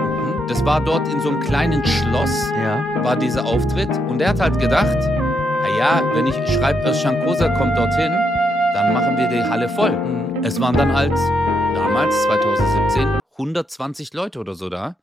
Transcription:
0.00 0.93 D#3 medium
0.00 0.94 G#3 medium
0.00 0.94 A#3 medium
0.00 0.95 G4 medium
0.00 0.40 C5 medium
0.18 0.28 D#4 medium
0.38 1.51 A#4 medium
0.38 muted fingered electric bass stroke soft
0.55 0.86 C2 medium
0.55 0.65 F4 medium
0.72 muted clean electric guitar stroke soft
0.92 1.77 D#3 medium
0.92 1.77 G#3 medium
0.92 1.77 A#3 medium
0.92 1.02 D#4 medium
0.92 1.78 G4 medium
1.30 1.40 C4 medium
1.47 1.78 A#1 medium
1.47 4.18 G#4 medium
1.47 muted clean electric guitar stroke soft
1.66 1.76 D#4 medium
1.85 2.30 F1 medium
1.85 2.87 D#3 medium
1.85 2.87 G#3 medium
1.85 1.96 A#3 medium
1.85 2.87 A#3 medium
1.85 2.87 G5 medium
2.22 2.33 C4 medium
2.42 muted fingered electric bass stroke soft
2.60 muted clean electric guitar stroke soft
2.95 3.80 D#3 medium
2.95 3.81 G#3 medium
2.95 3.81 A#3 medium
2.95 3.07 C4 medium
2.95 3.81 D#4 medium
3.16 3.25 D#4 medium
3.34 muted fingered electric bass stroke soft
3.53 3.82 C2 medium
3.53 3.63 F4 medium
3.71 muted clean electric guitar stroke soft
3.89 4.73 D#3 medium
3.89 4.73 G#3 medium
3.89 4.73 A#3 medium
3.89 4.00 D#4 medium
3.89 4.73 G4 loud
4.07 muted clean electric guitar stroke soft
4.27 4.40 A#1 medium
4.43 4.74 A#1 medium
4.43 4.54 C4 medium
4.43 5.22 D#5 loud
4.63 4.73 A#3 medium
4.80 5.27 C2 medium
4.80 5.83 D3 medium
4.80 5.83 D#3 medium
4.80 4.91 A#3 medium
4.80 5.83 A#3 medium
4.80 5.84 F4 medium
5.17 5.28 C4 medium
5.17 6.32 C5 loud
5.38 muted fingered electric bass stroke soft
5.55 muted clean electric guitar stroke soft
5.91 6.77 D3 medium
5.91 6.76 D#3 medium
5.91 6.77 A#3 medium
5.91 6.02 C4 medium
5.91 5.99 F4 medium
6.00 6.81 G4 medium
6.11 6.21 D#4 medium
6.29 7.44 D#5 medium
6.29 muted fingered electric bass stroke soft
6.48 6.78 G1 medium
6.48 6.58 F4 medium
6.66 muted clean electric guitar stroke soft
6.85 7.40 D3 medium
6.85 7.39 D#3 medium
6.85 7.38 A#3 medium
6.85 6.95 D#4 medium
6.85 7.40 G4 medium
7.23 7.32 C4 medium
7.39 7.99 G1 loud
7.39 8.75 F3 medium
7.39 8.76 A#3 medium
7.39 8.76 C4 medium
7.39 8.76 A4 medium
7.39 10.37 F5 loud
7.39 muted clean electric guitar stroke soft
7.59 7.68 D4 medium
7.77 7.88 A#3 medium
8.13 8.24 C4 medium
8.35 muted fingered electric bass stroke soft
8.51 muted clean electric guitar stroke soft
8.88 9.73 F3 medium
8.88 8.95 A3 medium
8.88 8.99 C4 medium
8.88 9.74 C4 medium
8.88 9.74 A4 medium
8.95 9.76 A#3 medium
9.08 9.17 D4 medium
9.44 9.54 D#4 medium
9.62 muted clean electric guitar stroke soft
9.81 10.65 F3 medium
9.81 10.66 A#3 medium
9.81 10.66 C4 medium
9.81 9.91 D4 medium
9.81 10.66 A4 loud
9.99 muted clean electric guitar stroke soft
10.36 10.47 C4 medium
10.56 10.66 A#3 medium
10.73 12.54 F1 loud
10.73 10.80 G3 medium
10.73 10.84 A#3 medium
10.73 11.41 D#4 medium
10.73 11.42 F4 medium
10.73 10.92 G#4 medium
10.73 11.42 A#4 medium
10.73 11.42 G5 medium
10.80 11.44 G#3 medium
11.10 11.21 C4 medium
11.10 11.88 A#4 loud
11.47 12.49 G#3 medium
11.47 12.49 D#4 medium
11.47 12.50 F4 medium
11.47 12.50 G4 medium
11.47 12.50 A#4 medium
11.47 muted clean electric guitar stroke soft
11.84 11.95 C4 medium
11.84 12.61 C5 loud
12.05 12.14 D#4 medium
12.41 12.50 F4 medium
12.59 12.88 G#1 medium
12.59 13.20 G#3 medium
12.59 13.20 D#4 medium
12.59 13.20 F4 medium
12.59 13.20 G4 medium
12.59 13.00 A#4 loud
12.59 13.20 C5 medium
12.59 muted clean electric guitar stroke soft
12.77 12.87 D#4 medium
12.96 13.20 G#1 medium
12.96 13.20 G4 loud
13.14 13.20 C4 medium

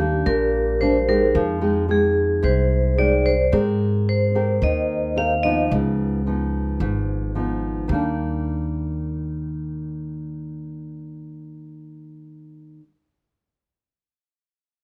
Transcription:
0.00 0.22 D#2 medium
0.00 0.23 D#3 medium
0.00 0.76 G3 medium
0.00 0.76 A#3 medium
0.00 0.77 D4 medium
0.00 0.23 G4 medium
0.26 1.31 A#1 medium
0.26 1.32 A#2 medium
0.26 0.77 A#4 medium
0.81 0.97 G3 medium
0.81 0.97 A#3 medium
0.81 0.97 D4 medium
0.81 1.07 C5 medium
1.08 1.58 G#3 medium
1.08 1.58 D#4 medium
1.08 1.58 G4 medium
1.08 1.34 A#4 medium
1.35 2.40 F2 medium
1.35 2.41 F3 medium
1.61 1.84 G#3 medium
1.61 1.85 D#4 medium
1.61 1.85 G4 medium
1.88 2.93 G#3 medium
1.88 2.93 D#4 medium
1.88 2.94 G4 medium
1.88 2.41 G#4 medium
2.43 3.49 C2 medium
2.43 3.49 C3 medium
2.43 2.95 C5 medium
2.98 3.33 G#3 medium
2.98 3.33 D#4 soft
2.98 3.33 G4 medium
2.98 3.25 D5 medium
3.26 3.52 C5 medium
3.52 4.58 G#2 loud
3.52 4.59 G#3 medium
3.52 4.30 C4 medium
3.52 4.30 G4 medium
3.52 4.30 A#4 medium
4.09 4.59 C5 medium
4.35 5.12 C4 medium
4.35 5.12 G4 medium
4.35 5.12 A#4 medium
4.62 5.67 D#2 medium
4.62 5.68 D#3 medium
4.62 5.13 D#5 medium
5.16 5.32 C4 medium
5.16 5.32 G4 medium
5.16 5.33 A#4 medium
5.16 5.43 F5 medium
5.43 6.21 F3 medium
5.43 6.21 B3 medium
5.43 6.22 D#4 medium
5.43 5.60 D#5 medium
5.71 6.76 C#2 medium
5.71 6.78 C#3 medium
6.26 7.31 F3 medium
6.26 7.31 B3 medium
6.26 7.31 D#4 medium
6.80 7.85 G#1 medium
6.80 7.87 G#2 medium
7.35 7.85 F3 medium
7.35 7.85 B3 soft
7.35 7.85 D#4 medium
7.88 12.77 D#2 medium
7.88 12.80 D#3 medium
7.88 12.83 G3 medium
7.92 12.84 A#3 medium
7.92 12.86 D4 medium

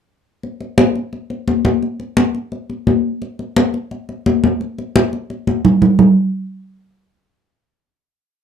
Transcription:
0.43 high conga soft
0.60 high conga soft
0.78 high conga medium
0.96 high conga soft
1.13 high conga soft
1.30 high conga soft
1.48 high conga medium
1.65 high conga medium
1.82 high conga soft
2.00 high conga soft
2.17 high conga medium
2.35 high conga soft
2.52 high conga soft
2.70 high conga soft
2.87 high conga medium
3.22 high conga soft
3.39 high conga soft
3.56 high conga medium
3.74 high conga soft
3.91 high conga soft
4.09 high conga soft
4.26 high conga medium
4.44 high conga medium
4.61 high conga soft
4.78 high conga soft
4.96 high conga medium
5.13 high conga soft
5.30 high conga soft
5.47 high conga medium
5.65 low conga medium
5.82 low conga medium
5.99 low conga medium

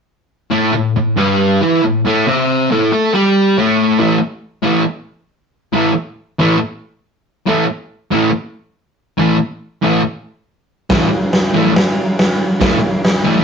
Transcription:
0.50 0.72 A2 medium
0.50 0.73 A3 loud
0.73 0.91 A2 medium
0.97 1.14 A2 medium
1.17 1.60 G2 medium
1.17 1.61 G3 medium
1.61 1.83 E3 medium
1.61 1.83 E4 medium
1.83 2.01 A2 medium
2.05 2.26 A2 medium
2.05 2.27 A3 loud
2.27 2.70 C3 medium
2.27 2.70 C4 loud
2.71 2.92 A2 medium
2.71 2.91 A3 loud
2.92 3.13 A3 medium
2.92 3.14 A4 medium
3.13 3.56 G3 medium
3.13 3.57 G4 loud
3.58 3.98 A2 medium
3.58 4.00 A3 loud
3.99 4.17 A2 medium
3.99 4.17 E3 loud
3.99 4.18 A3 medium
4.62 4.81 A2 medium
4.62 4.82 E3 medium
4.62 4.83 A3 loud
5.73 5.91 A2 medium
5.73 5.91 E3 medium
5.73 5.91 A3 loud
6.39 6.56 A2 medium
6.39 6.56 E3 medium
6.39 6.57 A3 medium
7.46 7.64 A2 loud
7.46 7.64 E3 medium
7.46 7.65 A3 loud
8.11 8.28 A2 medium
8.11 8.29 E3 medium
8.11 8.30 A3 medium
9.17 9.35 A2 medium
9.17 9.36 E3 loud
9.17 9.36 A3 medium
9.82 10.00 A2 medium
9.82 10.01 E3 medium
9.82 10.01 A3 medium
10.89 11.07 A2 medium
10.89 11.08 E3 medium
10.89 11.08 A3 loud
10.89 kick loud
10.89 snare loud
10.89 open hi-hat medium
11.33 snare loud
11.33 open hi-hat medium
11.54 11.71 A2 medium
11.54 11.72 E3 medium
11.54 11.72 A3 medium
11.76 snare loud
11.76 open hi-hat medium
12.19 snare loud
12.19 open hi-hat medium
12.61 12.78 A2 medium
12.61 12.78 E3 loud
12.61 12.79 A3 loud
12.61 kick loud
12.61 snare loud
12.61 open hi-hat medium
13.04 snare loud
13.04 open hi-hat medium
13.24 13.41 A2 medium
13.24 13.42 E3 medium
13.24 13.42 A3 medium

